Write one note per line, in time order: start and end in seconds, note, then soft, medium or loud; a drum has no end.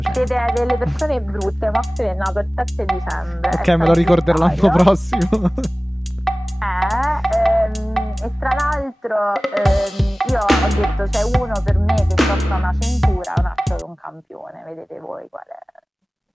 0.00 2.88 C#2 medium
0.06 low woodblock soft
0.15 closed hi-hat medium
0.27 closed hi-hat soft
0.48 low woodblock soft
0.57 closed hi-hat medium
0.70 low woodblock soft
0.99 closed hi-hat medium
1.41 closed hi-hat medium
1.75 low woodblock soft
1.84 closed hi-hat medium
1.96 closed hi-hat soft
2.26 closed hi-hat medium
2.68 closed hi-hat medium
2.89 8.81 B1 medium
2.89 low woodblock medium
3.10 closed hi-hat medium
3.44 low woodblock medium
3.53 closed hi-hat medium
3.65 closed hi-hat soft
3.86 low woodblock soft
3.95 closed hi-hat medium
4.07 low woodblock soft
4.37 closed hi-hat medium
4.79 closed hi-hat medium
5.13 low woodblock soft
5.22 closed hi-hat medium
5.34 closed hi-hat soft
5.64 closed hi-hat medium
6.06 closed hi-hat medium
6.27 low woodblock medium
6.48 closed hi-hat medium
6.82 low woodblock soft
6.90 closed hi-hat medium
7.03 closed hi-hat soft
7.24 low woodblock medium
7.33 closed hi-hat medium
7.46 low woodblock soft
7.75 closed hi-hat medium
7.96 low woodblock medium
8.17 closed hi-hat medium
8.51 low woodblock soft
8.60 closed hi-hat medium
8.72 closed hi-hat soft
9.36 cross-stick soft
9.44 cross-stick medium
9.57 cross-stick medium
9.65 9.77 C#2 loud
9.65 kick loud
9.65 crash loud
9.65 low woodblock medium
9.87 closed hi-hat medium
9.99 kick loud
10.20 low woodblock medium
10.29 kick medium
10.29 closed hi-hat medium
10.41 closed hi-hat soft
10.50 10.82 C#2 loud
10.50 snare loud
10.63 low woodblock medium
10.71 closed hi-hat medium
10.84 11.67 G#1 loud
10.84 low woodblock soft
11.13 open hi-hat loud
11.34 kick loud
11.34 low woodblock medium
11.55 closed hi-hat medium
11.68 11.97 E2 medium
11.68 kick loud
11.89 low woodblock medium
11.98 12.17 E2 medium
11.98 kick medium
11.98 closed hi-hat medium
12.11 closed hi-hat soft
12.19 13.02 C#2 medium
12.19 snare loud
12.40 closed hi-hat medium
12.82 open hi-hat loud
13.03 13.15 C#2 loud
13.03 kick loud
13.03 low woodblock medium
13.24 closed hi-hat medium
13.37 kick loud
13.58 low woodblock soft
13.67 kick medium
13.67 closed hi-hat medium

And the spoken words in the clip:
Cioè. Siete delle persone brutte, Moxley è nato il 7 dicembre. Ok, me lo ricorderò l'anno prossimo. Eh, ehm, e tra l'altro ehm, io ho detto c'è uno per me che indossa una cintura, un altro che è un campione, vedete voi qual è,